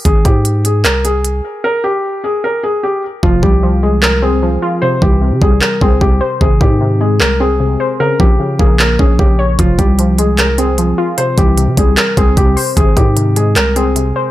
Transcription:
<<
  \new Staff \with { instrumentName = "Felt piano" } { \time 4/4 \key f \minor \tempo 4 = 151 aes'8 g'4 aes'8 bes'8 aes'4. | bes'8 g'4 aes'8 bes'8 aes'8 g'8 r8 | f'8 g'4 aes'8 bes'8 aes'4. | c''8 g'4 aes'8 bes'8 aes'8 g'8 r8 |
aes'8 g'4 aes'8 bes'8 aes'4. | bes'8 g'4 aes'8 bes'8 aes'8 g'8 r8 | f'8 g'4 aes'8 bes'8 aes'4. | c''8 g'4 aes'8 bes'8 aes'8 g'8 r8 |
aes'8 g'4 aes'8 bes'8 aes'4. | }
  \new Staff \with { instrumentName = "Synth pluck" } { \clef bass \time 4/4 \key f \minor r1 | r1 | f8 g8 f8 aes4 c'8 f8 f'8 | c8 e8 c8 g4 c'8 c8 c''8 |
c8 ees8 c8 aes4 c'8 c8 c''8 | des8 f8 des8 bes4 des'8 des8 des''8 | f8 g8 f8 aes4 c'8 f8 f'8 | c8 e8 c8 g4 c'8 c8 c''8 |
c8 ees8 c8 aes4 c'8 c8 c''8 | }
  \new Staff \with { instrumentName = "808-style bass" } { \clef bass \time 4/4 \key f \minor aes,,8 aes,4. c,4. r8 | r1 | f,,8 c,2. r8 | r8 c,8. c16 c,8 r8 c,8 c,8 r8 |
aes,,8 aes,4. c,4. r8 | r8 bes,,8 r8 bes,,4 bes,,8 bes,,4 | f,,8 c,2. r8 | r8 c,8. c16 c,8 r8 c,8 c,8 r8 |
aes,,8 aes,4. c,4. r8 | }
  \new DrumStaff \with { instrumentName = "Drums" } \drummode { \time 4/4 <hh bd>8 <hh bd>8 hh8 hh8 <hc hh>8 hh8 hh4 | r4 r4 r4 r4 | bd8 bd8 r4 hc4 r4 | r8 bd8 r8 bd8 hc8 bd8 bd4 |
bd8 bd8 r4 hc4 r4 | r8 bd8 r8 bd8 hc8 bd8 bd4 | <hh bd>8 <hh bd>8 hh8 hh8 <hc hh>8 hh8 hh4 | hh8 <hh bd>8 hh8 <hh bd>8 <hc hh>8 <hh bd>8 <hh bd>8 hho8 |
<hh bd>8 <hh bd>8 hh8 hh8 <hc hh>8 hh8 hh4 | }
>>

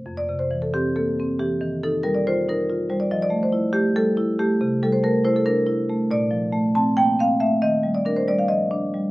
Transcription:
<<
  \new Staff \with { instrumentName = "Marimba" } { \time 7/8 \key f \major \tempo 4 = 139 r16 d''8 c''8 a'16 g'8 a'4 g'8~ | g'8 a'8 bes'16 d''16 c''8 bes'4 c''16 d''16 | ees''16 d''8 c''8. g'8 a'4 g'8~ | g'8 a'16 c''16 bes'8 c''16 a'16 bes'4. |
d''4. a''8 g''8 f''8 e''8 | ees''8. d''16 bes'16 c''16 d''16 f''16 ees''4. | }
  \new Staff \with { instrumentName = "Marimba" } { \time 7/8 \key f \major f,8 c8 e8 c'8 bes8 c'8 e8 | ees8 ees'8 g8 f'8 ees'8 f'8 g8 | f8 a8 e'8 a8 g8 e'8 a8 | c8 g8 a8 e'8 d'8 e'8 a8 |
bes,8 f8 a8 c'8 bes8 c'8 a8 | ees8 g8 d'8 g8 f8 d'8 g8 | }
>>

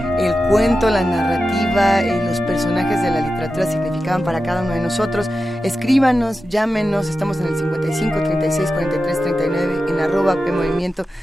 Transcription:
<<
  \new Staff \with { instrumentName = "Clarinet" } { \time 3/4 \key ees \major \tempo 4 = 86 ees''4 \tuplet 3/2 { a''4 g''8 } f''4 | d''4 \tuplet 3/2 { g''4 f''8 ees''4 c''8 } | d''2~ d''8 r8 | r4 \tuplet 3/2 { bes'4 f''8 ees''4 d''8 } |
c''4 bes'2 | }
  \new Staff \with { instrumentName = "Alto saxophone" } { \time 3/4 \key ees \major f'2. | f'2 ees'8 r8 | f'2~ f'8 r8 | bes'16 g'16 bes'16 g'16 bes'16 g'16 bes'16 g'16 bes'16 g'16 bes'16 g'16 |
d'16 f'16 d'16 f'16 d'16 f'16 d'16 f'16 d'16 f'16 d'16 f'16 | }
  \new Staff \with { instrumentName = "Clarinet" } { \time 3/4 \key ees \major c'2 a8 a8 | bes8 d'4 r8 c'4 | bes2~ bes8 r8 | bes'4 g'4 ees'4 |
f'8 aes'8 g'4 f'8 g'8 | }
  \new Staff \with { instrumentName = "Baritone saxophone" } { \clef bass \time 3/4 \key ees \major f,2. | bes,2 ees4 | bes,2~ bes,8 r8 | ees2. |
d2. | }
>>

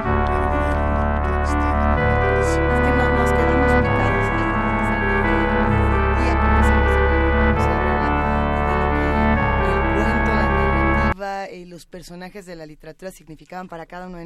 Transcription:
<<
  \new Staff \with { instrumentName = "Pipe organ" } { \time 4/4 \key d \major \tempo 4 = 65 << { fis'2 b'2 | cis''4. b'8 a'4 b'4 | a'2 cis''2 | } \\ { d,16 fis'16 d'16 a8 fis'16 d'16 a16 d,16 g'16 e'16 b8 g'16 e'16 b16 | cis,16 g'16 e'16 a8 g'16 e'16 a16 cis,16 g'16 e'16 a8 g'16 e'16 a16 | d,16 fis'16 d'16 a8 fis'16 d'16 a16 cis,16 g'16 e'16 a8 g'16 e'16 a16 | } >> }
  \new Staff \with { instrumentName = "Pipe organ" } { \clef bass \time 4/4 \key d \major d,,2 d,,2 | cis,,2 cis,,2 | d,,2 cis,,2 | }
>>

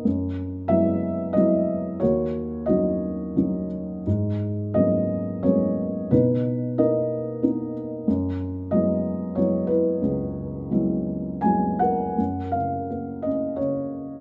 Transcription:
<<
  \new Staff \with { instrumentName = "Felt piano" } { \time 3/4 \key fis \mixolydian \tempo 4 = 90 << { r4 e''4 dis''4 | cis''4 dis''4. r8 | r4 dis''4 cis''4 | b'4 dis''4. r8 |
r4 dis''4 cis''8 b'8~ | b'2 gis''8 fis''8~ | \key fis \major fis''8 eis''4 dis''8 cis''4 | } \\ { r2. | fis'4 fis'4. r8 | r2. | dis'4 ais'4. r8 |
r2 r8 e'8~ | e'2 r8 ais'8~ | ais'4 r2 | } >> }
  \new Staff \with { instrumentName = "Felt piano" } { \time 3/4 \key fis \mixolydian fis,4 <fis gis b e'>4 <fis gis b e'>4 | dis,4 <fis cis' dis'>4 <fis cis' dis'>4 | gis,4 <fis gis ais b cis'>4 <fis gis ais b cis'>4 | b,4 <ais b dis'>4 <ais b dis'>4 |
fis,4 <fis gis b e'>4 <fis gis b e'>4 | cis,4 <fis gis b e'>4 <fis gis b e'>4 | \key fis \major fis,8 cis8 ais8 cis'8 cis4 | }
>>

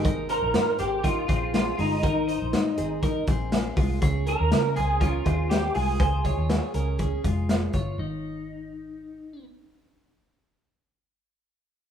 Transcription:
<<
  \new Staff \with { instrumentName = "Clean electric guitar" } { \time 4/4 \key aes \major \tempo 4 = 121 r8 bes'4 g'8 f'4 f'8 ees'8~ | ees'2~ ees'8 r4. | r8 bes'4 aes'8 f'4 g'8 aes'8~ | aes'2. r4 |
r1 | r1 | }
  \new Staff \with { instrumentName = "Clean electric guitar" } { \time 4/4 \key aes \major <ees' bes'>8 <ees' c''>4 <c' aes'>8 <ees' bes'>8 <c' aes'>4 <aes f'>8 | <ees' bes'>8 <ees' c''>4 <c' aes'>8 <ees' bes'>8 <c' aes'>4 <aes f'>8 | <des' aes'>8 <des' bes'>4 <c' aes'>8 <des' bes'>8 <c' aes'>4 <aes f'>8 | <f' c''>8 <f' des''>4 <des' bes'>8 <des' aes'>8 <aes f'>4 <f' des''>8 |
ees'2. r4 | r1 | }
  \new Staff \with { instrumentName = "Picked electric bass" } { \clef bass \time 4/4 \key aes \major aes,,8. bes,,16 aes,8 aes,,4 bes,,4 g,,8 | aes,,8. bes,,16 aes,8 aes,,4 bes,,4 c,8 | des,8. ees,16 des8 des,4 ees,4 c,8 | des,8. ees,8 r16 des,4 f,,4 g,,8 |
aes,,1~ | aes,,1 | }
  \new DrumStaff \with { instrumentName = "Drums" } \drummode { \time 4/4 <hh bd>8 hh8 <hh sn>8 hh8 <hh bd>8 <hh bd>8 <hh sn>8 hho8 | <hh bd>8 hh8 <hh sn>8 hh8 <hh bd>8 <hh bd>8 <hh sn>8 <hho bd>8 | <hh bd>8 hh8 <hh sn>8 hh8 <hh bd>8 <hh bd>8 <hh sn>8 hho8 | <hh bd>8 <hh bd>8 <hh sn>8 hh8 <hh bd>8 <hh bd>8 <hh sn>8 <hh bd>8 |
r4 r4 r4 r4 | r4 r4 r4 r4 | }
>>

